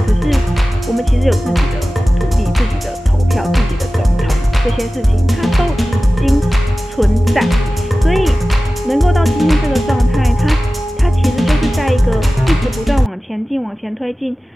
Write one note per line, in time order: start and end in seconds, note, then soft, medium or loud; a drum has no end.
0.00 5.05 F4 medium
0.00 5.05 F5 medium
0.08 0.24 F3 medium
0.08 kick loud
0.08 closed hi-hat medium
0.08 shaker soft
0.22 0.31 G#2 medium
0.22 cross-stick medium
0.22 closed hi-hat soft
0.22 shaker soft
0.33 0.41 D#2 loud
0.33 kick medium
0.33 clap medium
0.33 open hi-hat loud
0.33 shaker medium
0.47 0.53 F3 medium
0.47 closed hi-hat soft
0.47 mid tom medium
0.47 shaker soft
0.58 kick loud
0.58 clap loud
0.58 closed hi-hat medium
0.58 shaker soft
0.72 0.78 F2 medium
0.72 closed hi-hat soft
0.72 shaker soft
0.82 open hi-hat loud
0.82 shaker medium
0.97 closed hi-hat soft
0.97 shaker soft
1.07 1.34 F2 medium
1.07 kick loud
1.07 closed hi-hat medium
1.07 shaker soft
1.21 closed hi-hat soft
1.21 shaker soft
1.32 1.40 G#2 loud
1.32 cross-stick medium
1.32 open hi-hat loud
1.32 shaker medium
1.46 1.58 F3 medium
1.46 closed hi-hat soft
1.46 shaker soft
1.57 1.72 C3 medium
1.57 kick loud
1.57 clap loud
1.57 closed hi-hat medium
1.57 shaker soft
1.71 1.75 F2 medium
1.71 closed hi-hat soft
1.71 shaker soft
1.82 1.86 F2 medium
1.82 open hi-hat loud
1.82 shaker medium
1.96 2.02 F2 medium
1.96 cross-stick medium
1.96 closed hi-hat soft
1.96 mid tom medium
1.96 shaker soft
2.06 2.22 F3 medium
2.06 kick loud
2.06 closed hi-hat medium
2.06 shaker soft
2.21 2.29 G#2 medium
2.21 cross-stick medium
2.21 closed hi-hat soft
2.21 mid tom medium
2.21 shaker soft
2.31 2.39 D#2 loud
2.31 kick medium
2.31 open hi-hat loud
2.31 shaker medium
2.45 2.51 F3 medium
2.45 closed hi-hat soft
2.45 mid tom medium
2.45 shaker soft
2.56 kick loud
2.56 clap loud
2.56 closed hi-hat medium
2.56 shaker soft
2.70 2.76 F2 medium
2.70 closed hi-hat soft
2.70 shaker soft
2.81 open hi-hat loud
2.81 shaker medium
2.95 closed hi-hat soft
2.95 shaker soft
3.06 3.32 F2 loud
3.06 kick loud
3.06 closed hi-hat medium
3.06 shaker soft
3.20 closed hi-hat soft
3.20 shaker soft
3.31 3.38 G#2 loud
3.31 cross-stick medium
3.31 open hi-hat loud
3.31 shaker medium
3.45 3.57 F3 medium
3.45 closed hi-hat soft
3.45 shaker soft
3.55 3.71 C3 medium
3.55 kick loud
3.55 clap loud
3.55 closed hi-hat medium
3.55 shaker soft
3.69 3.73 F2 medium
3.69 closed hi-hat soft
3.69 shaker soft
3.80 3.85 F2 medium
3.80 open hi-hat loud
3.80 shaker medium
3.94 4.00 F2 medium
3.94 cross-stick medium
3.94 closed hi-hat soft
3.94 mid tom medium
3.94 shaker soft
4.05 4.21 F3 medium
4.05 kick loud
4.05 closed hi-hat medium
4.05 shaker soft
4.19 4.28 G#2 medium
4.19 cross-stick medium
4.19 closed hi-hat soft
4.19 shaker soft
4.30 4.34 D#3 medium
4.30 kick medium
4.30 clap medium
4.30 open hi-hat loud
4.30 shaker medium
4.44 4.50 F1 medium
4.44 closed hi-hat soft
4.44 mid tom medium
4.44 shaker soft
4.54 kick loud
4.54 clap loud
4.54 closed hi-hat medium
4.54 shaker soft
4.69 4.74 G#2 loud
4.69 closed hi-hat soft
4.69 shaker soft
4.80 open hi-hat loud
4.80 shaker medium
4.94 closed hi-hat soft
4.94 shaker soft
5.04 5.30 F2 medium
5.04 12.98 G#4 medium
5.04 12.98 G#5 medium
5.04 kick loud
5.04 closed hi-hat medium
5.04 shaker soft
5.18 closed hi-hat soft
5.18 shaker soft
5.29 5.37 G#2 loud
5.29 cross-stick medium
5.29 snare medium
5.29 open hi-hat loud
5.29 shaker medium
5.43 5.55 F3 medium
5.43 snare medium
5.43 closed hi-hat soft
5.43 shaker soft
5.54 5.69 C3 medium
5.54 kick loud
5.54 clap loud
5.54 closed hi-hat medium
5.54 shaker soft
5.68 5.71 F2 medium
5.68 closed hi-hat soft
5.68 shaker soft
5.79 5.83 F2 medium
5.79 snare medium
5.79 open hi-hat loud
5.79 shaker medium
5.93 5.98 F2 medium
5.93 cross-stick medium
5.93 closed hi-hat soft
5.93 mid tom medium
5.93 shaker soft
6.03 6.19 F3 medium
6.03 kick loud
6.03 closed hi-hat medium
6.03 shaker soft
6.17 6.26 G#2 medium
6.17 cross-stick medium
6.17 closed hi-hat soft
6.17 mid tom medium
6.17 shaker soft
6.28 6.36 D#2 loud
6.28 kick medium
6.28 open hi-hat loud
6.28 shaker medium
6.42 6.48 F3 medium
6.42 closed hi-hat soft
6.42 mid tom medium
6.42 shaker soft
6.53 kick loud
6.53 clap loud
6.53 closed hi-hat medium
6.53 shaker soft
6.67 6.73 F2 medium
6.67 closed hi-hat soft
6.67 shaker soft
6.78 open hi-hat loud
6.78 shaker medium
6.92 closed hi-hat soft
6.92 shaker soft
7.02 7.29 F2 medium
7.02 kick loud
7.02 closed hi-hat medium
7.02 shaker soft
7.16 closed hi-hat soft
7.16 shaker soft
7.27 7.35 G#2 loud
7.27 cross-stick medium
7.27 snare medium
7.27 open hi-hat loud
7.27 shaker medium
7.41 7.54 F3 medium
7.41 snare medium
7.41 closed hi-hat soft
7.41 shaker soft
7.52 7.68 C3 medium
7.52 kick loud
7.52 clap loud
7.52 closed hi-hat medium
7.52 shaker soft
7.66 7.70 F2 medium
7.66 closed hi-hat soft
7.66 shaker soft
7.77 7.81 F2 medium
7.77 open hi-hat loud
7.77 shaker medium
7.91 7.97 F2 medium
7.91 cross-stick medium
7.91 closed hi-hat soft
7.91 mid tom medium
7.91 shaker soft
8.02 8.17 F3 medium
8.02 kick loud
8.02 closed hi-hat medium
8.02 shaker soft
8.16 8.25 G#2 medium
8.16 cross-stick medium
8.16 closed hi-hat soft
8.16 shaker soft
8.26 8.34 D#2 loud
8.26 kick medium
8.26 clap medium
8.26 open hi-hat loud
8.26 shaker medium
8.40 8.46 F3 medium
8.40 closed hi-hat soft
8.40 mid tom medium
8.40 shaker soft
8.51 kick loud
8.51 clap loud
8.51 closed hi-hat medium
8.51 shaker soft
8.65 8.71 F2 medium
8.65 closed hi-hat soft
8.65 shaker soft
8.76 open hi-hat medium
8.76 shaker medium
8.90 closed hi-hat soft
8.90 shaker soft
9.01 9.27 F2 medium
9.01 kick loud
9.01 closed hi-hat medium
9.01 shaker soft
9.15 closed hi-hat soft
9.15 shaker soft
9.26 9.33 G#2 loud
9.26 cross-stick medium
9.26 snare medium
9.26 open hi-hat loud
9.26 shaker medium
9.40 9.52 F3 medium
9.40 snare medium
9.40 closed hi-hat soft
9.40 shaker soft
9.50 9.66 C3 medium
9.50 kick loud
9.50 clap loud
9.50 closed hi-hat medium
9.50 shaker soft
9.64 9.68 F2 medium
9.64 closed hi-hat soft
9.64 shaker soft
9.75 9.80 F2 medium
9.75 snare medium
9.75 open hi-hat loud
9.75 shaker medium
9.89 9.95 F2 medium
9.89 cross-stick medium
9.89 closed hi-hat soft
9.89 mid tom medium
9.89 shaker soft
10.00 10.16 F3 medium
10.00 kick loud
10.00 closed hi-hat medium
10.00 shaker soft
10.14 10.23 G#2 medium
10.14 cross-stick medium
10.14 closed hi-hat soft
10.14 mid tom medium
10.14 shaker soft
10.25 10.32 D#2 loud
10.25 kick medium
10.25 open hi-hat loud
10.25 shaker medium
10.39 10.45 F3 medium
10.39 closed hi-hat soft
10.39 mid tom medium
10.39 shaker soft
10.49 kick loud
10.49 clap loud
10.49 closed hi-hat loud
10.49 shaker soft
10.64 10.69 F2 medium
10.64 closed hi-hat soft
10.64 shaker soft
10.74 open hi-hat medium
10.74 shaker medium
10.88 closed hi-hat soft
10.88 shaker soft
10.99 11.26 F2 loud
10.99 kick loud
10.99 closed hi-hat medium
10.99 shaker soft
11.13 closed hi-hat soft
11.13 shaker soft
11.24 11.32 G#2 loud
11.24 cross-stick medium
11.24 snare medium
11.24 open hi-hat loud
11.24 shaker medium
11.38 11.50 F3 medium
11.38 snare medium
11.38 closed hi-hat soft
11.38 shaker soft
11.49 11.64 C3 medium
11.49 kick loud
11.49 clap loud
11.49 closed hi-hat medium
11.49 shaker soft
11.63 11.66 F2 medium
11.63 snare medium
11.63 closed hi-hat soft
11.63 shaker soft
11.74 11.78 F2 medium
11.74 open hi-hat loud
11.74 shaker medium
11.88 11.93 F2 medium
11.88 cross-stick medium
11.88 closed hi-hat soft
11.88 mid tom medium
11.88 shaker soft
11.98 12.14 F3 medium
11.98 kick loud
11.98 closed hi-hat medium
11.98 shaker soft
12.12 12.21 G#2 medium
12.12 cross-stick medium
12.12 closed hi-hat soft
12.12 shaker soft
12.23 12.28 F2 loud
12.23 kick medium
12.23 clap medium
12.23 open hi-hat loud
12.23 shaker medium
12.37 12.46 C3 loud
12.37 closed hi-hat soft
12.37 mid tom loud
12.37 shaker soft
12.48 12.56 F3 medium
12.48 kick loud
12.48 clap loud
12.48 closed hi-hat loud
12.48 shaker soft
12.62 12.68 A#2 medium
12.62 snare soft
12.62 closed hi-hat soft
12.62 shaker soft
12.73 open hi-hat loud
12.73 shaker medium
12.87 kick medium
12.87 snare medium
12.87 closed hi-hat soft
12.87 shaker soft
12.97 13.05 F2 medium
12.97 13.06 F4 medium
12.97 13.06 F5 medium
12.97 kick loud
12.97 cross-stick medium
12.97 closed hi-hat medium
12.97 mid tom medium
12.97 shaker soft